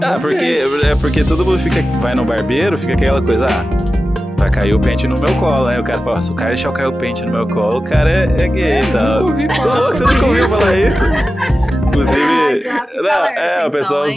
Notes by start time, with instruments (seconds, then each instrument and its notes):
Already playing: synth pluck F3 C4 F4 F5, reverse cymbal
0.16 synth pluck C4
0.38 synth pluck F4
0.60 synth pluck G#5
0.83 808-style bass C2, synth keys C3, synth pluck C3, analog synth pad D#3 C4 A#4, kick, closed hi-hat, downlifter
1.05 synth keys G3, synth pluck C4, soft synth lead D#5, closed hi-hat
1.16 808-style bass C2, kick
1.27 808-style bass C2, synth keys C3, synth pluck C5, closed hi-hat
1.49 synth pluck D#4, soft synth lead F5, closed hi-hat
1.55 closed hi-hat
1.60 closed hi-hat
1.66 closed hi-hat
1.71 synth keys C3, synth pluck C3, soft synth lead G5, snare, clap, closed hi-hat
1.94 synth keys G3, synth pluck C4, closed hi-hat
2.01 closed hi-hat
2.09 closed hi-hat
2.16 synth keys G3, synth pluck D#4, soft synth lead F5, closed hi-hat
2.38 synth keys C3, soft synth lead D#5, synth pluck A#5, cross-stick, closed hi-hat
2.60 synth keys G2, synth pluck G3, analog synth pad G3 F4, closed hi-hat
2.83 synth keys F3, synth pluck F4, soft synth lead F5, closed hi-hat
2.94 808-style bass D2, kick
3.05 synth keys G2, synth pluck A#4, closed hi-hat
3.27 synth pluck G4, soft synth lead G5, closed hi-hat
3.33 closed hi-hat
3.38 closed hi-hat
3.44 closed hi-hat
3.49 synth keys G2, synth pluck G3, soft synth lead F5, snare, clap, closed hi-hat
3.71 808-style bass G1, synth keys F3, synth pluck F4, kick, closed hi-hat
3.79 closed hi-hat
3.86 closed hi-hat
3.93 808-style bass G1, synth keys F3, synth pluck G4, kick, closed hi-hat
4.16 synth keys G2, synth pluck F5, cross-stick, closed hi-hat
4.38 808-style bass C2, synth pluck C3, synth keys C3, analog synth pad A#3 D#4 C5, kick, closed hi-hat
4.60 synth keys G3, synth pluck C4, soft synth lead D#5, closed hi-hat
4.72 808-style bass C2, kick
4.83 808-style bass C2, synth keys C3, synth pluck C5, closed hi-hat
5.05 synth pluck D#4, soft synth lead F5, closed hi-hat
5.10 closed hi-hat
5.16 closed hi-hat
5.22 closed hi-hat
5.27 synth keys C3, synth pluck C3, soft synth lead G5, snare, clap, closed hi-hat
5.49 synth keys G3, synth pluck C4, closed hi-hat
5.57 closed hi-hat
5.64 closed hi-hat
5.71 synth keys G3, synth pluck D#4, soft synth lead F5, closed hi-hat
5.93 synth keys C3, soft synth lead D#5, synth pluck A#5, cross-stick, closed hi-hat
6.16 synth keys F2, synth pluck F3, analog synth pad G#3 F4
6.38 synth keys F3, synth pluck C4, soft synth lead F5
6.60 synth keys F2, synth pluck F5
6.82 synth pluck F4, soft synth lead C5
7.05 synth keys F2, synth pluck F3
7.27 synth keys F3, synth pluck C4
7.49 synth keys F3, synth pluck F4, soft synth lead D5
7.71 synth keys F2, soft synth lead C5, synth pluck G#5
7.94 808-style bass C2, synth keys C3, synth pluck C3, analog synth pad A#3 D#4 C5, kick, closed hi-hat
8.16 synth keys G3, synth pluck C4, soft synth lead D#5, closed hi-hat
8.27 808-style bass C2, kick
8.38 808-style bass C2, synth keys C3, synth pluck C5, closed hi-hat
8.61 synth pluck D#4, soft synth lead F5, closed hi-hat
8.66 closed hi-hat
8.72 closed hi-hat
8.77 closed hi-hat
8.82 synth keys C3, synth pluck C3, soft synth lead G5, snare, clap, closed hi-hat
9.05 synth keys G3, synth pluck C4, closed hi-hat
9.12 closed hi-hat
9.20 closed hi-hat
9.27 synth keys G3, synth pluck D#4, soft synth lead F5, closed hi-hat
9.49 synth keys C3, soft synth lead D#5, synth pluck A#5, cross-stick, closed hi-hat
9.71 synth keys G2, synth pluck G3, analog synth pad G3 F4 A#4, closed hi-hat
9.94 synth keys F3, synth pluck F4, soft synth lead F5, closed hi-hat
10.05 808-style bass D2, kick
10.16 synth keys G2, synth pluck A#4, closed hi-hat
10.38 synth pluck G4, soft synth lead G5, closed hi-hat
10.44 closed hi-hat
10.49 closed hi-hat
10.55 closed hi-hat
10.60 synth keys G2, synth pluck G3, soft synth lead F5, snare, clap, closed hi-hat
10.83 808-style bass G1, synth keys F3, synth pluck F4, kick, closed hi-hat
10.90 closed hi-hat
10.97 closed hi-hat
11.04 808-style bass G1, synth keys F3, synth pluck G4, kick, closed hi-hat
11.27 synth keys G2, synth pluck F5, cross-stick, closed hi-hat
11.49 808-style bass C2, synth pluck C3, synth keys C3, analog synth pad A#3 D#4 C5, kick, closed hi-hat
11.72 synth keys G3, synth pluck C4, soft synth lead D#5, closed hi-hat
11.83 808-style bass C2, kick
11.94 808-style bass C2, synth keys C3, synth pluck C5, closed hi-hat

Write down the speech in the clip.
Ah, vamos porque, ver. é porque todo mundo fica, vai no barbeiro, fica aquela coisa, ah, vai cair o pente no meu colo, né? O cara fala, se o cara deixar cair o pente no meu colo, o cara é, é gay e Sério, tal. nunca ouvi falar você nunca ouviu isso. falar isso? Inclusive, Ah, não, alerta, é, o pessoal então, hein?